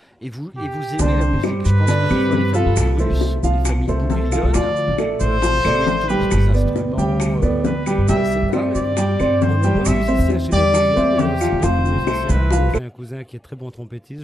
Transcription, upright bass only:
0.99 1.31 C2 medium
1.33 1.65 G2 medium
1.66 2.08 G2 medium
2.10 2.63 G2 medium
2.66 2.76 G2 medium
2.77 3.08 C2 medium
3.10 3.42 C2 medium
3.43 3.85 C2 medium
3.88 4.40 C2 medium
4.43 4.54 C2 medium
4.55 4.86 D2 medium
4.88 5.19 A1 medium
5.21 5.63 A1 medium
5.65 6.18 A1 medium
6.20 6.31 A1 medium
6.32 6.63 G1 medium
6.65 6.96 D2 medium
6.97 7.40 D2 medium
7.42 7.95 D2 medium
7.98 8.08 G2 medium
8.09 8.40 C2 loud
8.42 8.74 G2 medium
8.75 9.17 G2 medium
9.20 9.72 G2 medium
9.75 9.85 G2 medium
9.86 10.18 A1 loud
10.19 10.50 E2 medium
10.52 10.94 E2 medium
10.97 11.49 E2 medium
11.52 11.62 E2 medium
11.63 11.95 F1 loud
11.96 12.28 C2 medium
12.29 12.72 C2 loud
12.73 12.79 C2 medium

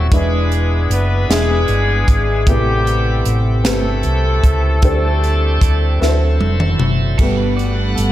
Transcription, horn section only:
0.00 0.12 F#3 medium
0.00 0.12 F#4 medium
0.14 0.92 G#3 medium
0.14 0.92 B3 medium
0.14 1.26 D4 medium
0.14 0.92 G#4 medium
0.92 1.27 B3 medium
0.92 1.27 B4 medium
1.32 2.45 G#3 medium
1.32 2.44 B3 medium
1.32 2.44 D4 medium
1.32 2.45 G#4 loud
2.47 3.38 G3 medium
2.47 3.61 B3 medium
2.47 3.61 C4 medium
2.47 3.38 G4 medium
3.65 6.76 A3 medium
3.65 6.76 C4 medium
3.65 6.75 E4 medium
3.65 6.76 A4 medium

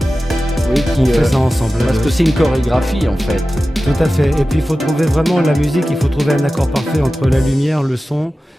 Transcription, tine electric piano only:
0.00 0.14 B3 medium
0.00 0.14 D4 medium
0.00 0.15 E4 medium
0.00 0.15 G4 loud
0.29 0.37 B3 medium
0.29 0.37 D4 medium
0.29 0.38 E4 medium
0.29 0.38 G4 loud
0.56 0.70 B3 medium
0.56 0.71 D4 medium
0.56 0.71 E4 medium
0.56 0.71 A4 loud
0.85 0.93 B3 loud
0.85 0.93 D4 medium
0.85 0.93 E4 medium
0.85 0.94 B4 loud
0.94 1.03 B3 medium
0.94 1.04 D4 medium
0.94 1.04 E4 medium
0.94 1.04 A4 medium
1.23 1.36 B3 medium
1.23 1.36 D4 medium
1.23 1.36 E4 medium
1.23 1.37 B4 loud
1.50 1.64 C4 medium
1.50 1.65 D4 medium
1.50 1.65 G4 medium
1.50 1.65 B4 medium
1.79 1.87 C4 medium
1.79 1.87 D4 medium
1.79 1.88 G4 medium
1.79 1.88 B4 medium
2.06 2.20 C4 medium
2.06 2.21 D4 medium
2.06 2.21 G4 medium
2.06 2.21 C5 medium
2.35 2.43 C4 medium
2.35 2.43 D4 medium
2.35 2.43 G4 medium
2.35 2.44 D5 loud
2.44 2.58 C4 medium
2.44 2.58 D4 medium
2.44 2.59 G4 medium
2.44 2.59 B4 medium
2.73 2.80 C4 medium
2.73 2.81 D4 medium
2.73 2.81 G4 medium
2.73 2.81 D5 medium
2.81 2.91 C4 medium
2.81 2.91 D4 medium
2.81 2.91 G4 medium
2.81 2.92 B4 loud
3.00 3.14 C4 medium
3.00 3.14 E4 medium
3.00 3.15 G4 medium
3.00 3.15 A4 medium
3.29 3.37 C4 medium
3.29 3.37 E4 medium
3.29 3.38 G4 medium
3.29 3.38 A4 medium
3.56 3.70 C4 medium
3.56 3.71 E4 medium
3.56 3.71 G4 medium
3.56 3.71 C5 medium
3.85 3.93 C4 loud
3.85 3.93 E4 medium
3.85 3.93 G4 medium
3.85 3.94 D5 loud
3.94 4.08 C4 medium
3.94 4.08 E4 medium
3.94 4.09 G4 medium
3.94 4.09 A4 medium
4.23 4.30 C4 medium
4.23 4.31 E4 medium
4.23 4.31 G4 medium
4.23 4.31 D5 medium
4.31 4.41 C4 loud
4.31 4.41 E4 medium
4.31 4.41 F4 medium
4.31 4.42 G4 loud
4.50 4.64 C4 medium
4.50 4.64 E4 medium
4.50 4.65 F4 medium
4.50 4.65 G4 medium
4.79 4.87 C4 medium
4.79 4.87 E4 medium
4.79 4.88 F4 medium
4.79 4.88 G4 medium
5.06 5.20 C4 medium
5.06 5.21 E4 medium
5.06 5.21 F4 medium
5.06 5.21 A4 medium
5.35 5.43 C4 loud
5.35 5.43 E4 medium
5.35 5.43 F4 medium
5.35 5.44 B4 loud
5.44 5.58 C4 medium
5.44 5.58 E4 medium
5.44 5.59 F4 medium
5.44 5.59 G4 loud
5.73 5.81 C4 medium
5.73 5.81 E4 medium
5.73 5.81 F4 medium
5.73 5.82 B4 medium
5.81 5.91 B3 loud
5.81 5.91 D4 medium
5.81 5.91 E4 medium
5.81 5.92 G4 loud
6.00 6.14 B3 medium
6.00 6.15 D4 medium
6.00 6.15 E4 medium
6.00 6.15 G4 medium
6.29 6.37 B3 medium
6.29 6.37 D4 medium
6.29 6.38 E4 medium
6.29 6.38 G4 medium
6.56 6.70 B3 medium
6.56 6.71 D4 medium
6.56 6.71 E4 medium
6.56 6.71 A4 loud
6.85 6.93 B3 loud
6.85 6.93 D4 medium
6.85 6.93 E4 medium
6.85 6.94 B4 loud
6.94 7.08 B3 medium
6.94 7.08 D4 medium
6.94 7.09 E4 medium
6.94 7.09 G4 loud
7.23 7.31 B3 medium
7.23 7.30 D4 medium
7.23 7.31 E4 medium
7.23 7.32 B4 medium
7.29 7.45 C4 medium
7.29 7.46 D4 medium
7.29 7.47 G4 medium
7.35 7.48 B4 medium

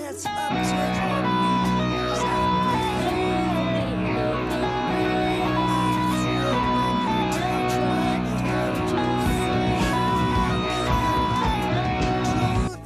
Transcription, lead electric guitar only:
0.26 0.53 G#4 medium
0.53 0.66 F#4 medium
0.67 1.09 F#4 medium
1.11 1.16 C#5 medium
1.24 1.64 B4 medium
1.65 1.77 B4 medium
1.79 2.19 D#5 medium
2.21 2.26 B4 medium
2.32 2.73 B4 medium
2.74 2.88 A4 medium
2.88 2.99 G#4 medium
2.99 3.55 F#4 medium
3.55 3.76 E4 medium
4.63 4.90 G#4 medium
4.91 5.04 F#4 medium
5.05 5.46 F#4 medium
5.45 5.56 C#5 medium
5.56 5.96 B4 medium
5.98 6.12 B4 medium
6.11 6.54 D#5 medium
6.53 6.63 B4 medium
6.64 7.03 B4 medium
7.07 7.22 A4 medium
7.22 7.35 G#4 medium
7.35 8.13 F#4 medium
8.97 9.24 G#4 medium
9.26 9.37 F#4 medium
9.39 9.82 F#4 medium
9.79 9.93 C#5 medium
9.93 10.31 B4 medium
10.32 10.48 B4 medium
10.44 10.89 D#5 medium
10.87 11.00 B4 medium
11.01 11.45 B4 medium
11.42 11.54 A4 medium
11.54 11.69 G#4 medium
11.69 12.50 F#4 medium

